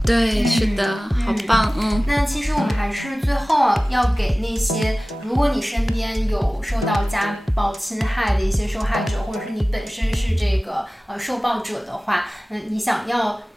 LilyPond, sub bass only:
\new Staff \with { instrumentName = "Sub bass" } { \clef bass \time 4/4 \key e \minor \tempo 4 = 113 e,,16 r16 e,,16 r2 e,,16 r8 e,,16 r16 | e,,16 r16 e,,16 r2 r8. b,,16 e,,16 | e,,16 r16 e,,16 r2 e,,16 r8 e,,16 r16 | e,,16 r16 e,,16 r2 r8. b,,16 e,,16 |
e,,16 r16 e,,16 r2 e,,16 d,,16 e,16 b,,16 r16 | }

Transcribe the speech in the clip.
对，是的，好棒，嗯。那其实我们还是最后啊要给那些，如果你身边有受到家暴侵害的一些受害者，或者是你本身是这个呃受暴者的话，嗯，你想要。